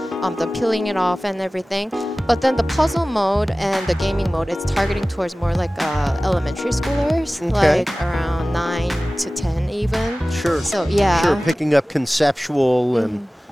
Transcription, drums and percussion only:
2.19 kick loud
2.70 snare medium
2.70 clap loud
2.96 kick medium
3.48 kick medium
3.74 snare medium
3.74 clap loud
4.26 kick loud
4.77 snare medium
4.77 clap loud
5.03 kick medium
5.55 kick medium
5.81 snare medium
5.81 clap loud
6.07 kick medium
6.32 kick loud
6.84 snare medium
6.84 clap loud
7.10 kick medium
7.62 kick medium
7.87 snare medium
7.87 clap loud
8.91 snare medium
8.91 clap loud
9.94 snare medium
9.94 clap loud
10.46 kick loud
10.46 snare soft
10.46 closed hi-hat medium
10.46 crash medium
10.72 closed hi-hat medium
10.98 snare medium
10.98 closed hi-hat medium
11.23 kick medium
11.23 closed hi-hat medium
11.49 snare medium
11.49 closed hi-hat medium

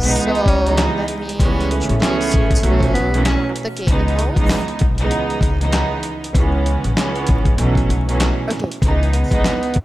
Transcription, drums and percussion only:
0.03 closed hi-hat soft
0.16 closed hi-hat medium
0.35 closed hi-hat soft
0.46 kick medium
0.46 closed hi-hat medium
0.66 closed hi-hat soft
0.77 snare loud
0.77 clap medium
0.77 closed hi-hat medium
1.08 closed hi-hat medium
1.29 closed hi-hat medium
1.40 kick loud
1.40 closed hi-hat medium
1.61 closed hi-hat soft
1.71 closed hi-hat medium
1.89 closed hi-hat soft
2.02 snare loud
2.02 clap medium
2.02 closed hi-hat medium
2.21 closed hi-hat soft
2.32 kick loud
2.32 closed hi-hat medium
2.50 kick medium
2.50 closed hi-hat soft
2.63 closed hi-hat medium
2.80 kick medium
2.80 closed hi-hat soft
2.95 closed hi-hat medium
3.14 closed hi-hat soft
3.25 snare loud
3.25 clap medium
3.25 closed hi-hat medium
3.56 closed hi-hat medium
3.77 closed hi-hat medium
3.87 kick loud
3.87 closed hi-hat medium
4.08 closed hi-hat soft
4.19 closed hi-hat medium
4.36 kick medium
4.36 closed hi-hat soft
4.49 snare loud
4.49 clap medium
4.49 closed hi-hat medium
4.68 closed hi-hat soft
4.79 kick loud
4.79 closed hi-hat medium
4.98 closed hi-hat soft
5.11 closed hi-hat medium
5.30 closed hi-hat soft
5.41 kick medium
5.41 closed hi-hat medium
5.61 closed hi-hat soft
5.72 snare loud
5.72 clap medium
5.72 closed hi-hat medium
6.03 closed hi-hat medium
6.24 closed hi-hat medium
6.35 kick loud
6.35 closed hi-hat medium
6.66 closed hi-hat medium
6.84 closed hi-hat soft
6.97 snare loud
6.97 clap medium
6.97 closed hi-hat medium
7.15 closed hi-hat soft
7.27 kick loud
7.27 closed hi-hat medium
7.45 kick medium
7.45 closed hi-hat soft
7.58 closed hi-hat medium
7.75 kick medium
7.75 closed hi-hat soft
7.90 closed hi-hat medium
8.09 closed hi-hat soft
8.20 snare loud
8.20 clap medium
8.20 closed hi-hat medium
8.50 snare soft
8.50 closed hi-hat medium
8.71 closed hi-hat medium
8.82 kick loud
8.82 closed hi-hat medium
9.03 closed hi-hat soft
9.13 closed hi-hat medium
9.31 kick medium
9.31 closed hi-hat medium
9.44 snare loud
9.44 clap medium
9.44 closed hi-hat medium
9.63 closed hi-hat soft
9.74 kick loud
9.74 closed hi-hat medium

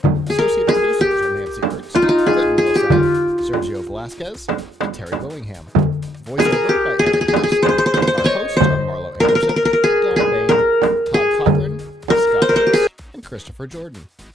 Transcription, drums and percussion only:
0.04 darbuka dum medium
0.04 frame drum medium
0.36 darbuka ka soft
0.67 darbuka tek medium
0.67 frame drum medium
1.00 darbuka ka soft
1.32 darbuka ka soft
1.63 darbuka tek medium
1.63 frame drum medium
1.95 darbuka tek medium
1.95 frame drum medium
2.27 darbuka tek medium
2.27 frame drum medium
2.75 darbuka ka soft
2.90 darbuka dum medium
2.90 frame drum medium
3.53 darbuka tek medium
3.53 frame drum medium
4.18 darbuka ka soft
4.49 darbuka tek medium
4.49 frame drum medium
4.81 darbuka tek medium
4.81 frame drum medium
5.12 darbuka tek medium
5.12 frame drum medium
5.60 darbuka ka soft
5.75 frame drum medium
5.75 darbuka dum medium
6.08 darbuka ka soft
6.38 darbuka tek medium
6.38 frame drum medium
6.71 darbuka ka soft
7.34 darbuka tek medium
7.34 frame drum medium
7.65 darbuka tek medium
7.65 frame drum medium
7.97 darbuka tek medium
7.97 frame drum medium
8.60 frame drum medium
8.60 darbuka dum medium
8.93 darbuka ka soft
9.23 darbuka tek medium
9.23 frame drum medium
9.57 darbuka ka soft
10.19 darbuka tek medium
10.19 frame drum medium
10.50 darbuka tek medium
10.50 frame drum medium
10.82 darbuka tek medium
10.82 frame drum medium
11.46 frame drum medium
11.46 darbuka dum medium
11.79 darbuka ka soft
12.08 darbuka tek medium
12.08 frame drum medium
12.42 darbuka ka soft

